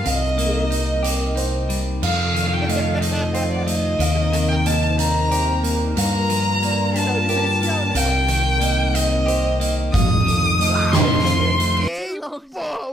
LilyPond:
<<
  \new Staff \with { instrumentName = "Violin" } { \time 6/8 \key c \dorian \tempo 4. = 61 ees''2~ ees''8 r8 | f''8. g''16 f''8 ees''8. d''16 ees''8~ | ees''8. g''16 a''8 bes''4 r8 | bes''4. a''4. |
g''4. ees''4 r8 | ees'''4. c'''4. | }
  \new Staff \with { instrumentName = "Felt piano" } { \time 6/8 \key c \dorian f''4 ees''4 c''4 | f''4 ees''4 c''4 | f''4 ees''4 c''4 | f''4 d''4 bes'4 |
f''4 ees''4 c''4 | f''4 ees''4 c''4 | }
  \new Staff \with { instrumentName = "Analog synth pad" } { \time 6/8 \key c \dorian << { <g bes'>2. | <f a'>2. | <g bes'>2.~ | <g bes'>2.~ |
<g bes'>2. | <f a'>2. | } \\ { <c ees'>2. | <c ees'>2.~ | <c ees'>2. | <d f'>2. |
<c ees'>2. | <c ees'>2. | } >> }
  \new Staff \with { instrumentName = "Clean electric guitar" } { \time 6/8 \key c \dorian c8 bes8 ees'8 g'8 ees'8 g8 | f,8 ees8 a8 ees'8 f'8 a8 | ees8 ees8 bes8 c'8 g'8 bes8 | g,8 f8 bes8 d'8 g'8 bes8 |
c8 ees8 bes8 c'8 g'8 bes8 | f,8 ees8 a8 ees'8 f'8 a8 | }
  \new Staff \with { instrumentName = "Fingered electric bass" } { \clef bass \time 6/8 \key c \dorian c,2. | f,2. | ees,2. | g,2. |
c,2. | f,2. | }
  \new DrumStaff \with { instrumentName = "Drums" } \drummode { \time 6/8 hh8 hh8 hh8 hh8 hh8 hh8 | cymc8 hh8 hh8 hh8 hh8 hh8 | hh8 hh8 hh8 hh8 hh8 hh8 | hh8 hh8 hh8 hh8 hh8 hh8 |
hh8 hh8 hh8 hh8 hh8 hh8 | <hh bd>8 hh8 hh8 <hh sn>8 hh8 hh8 | }
>>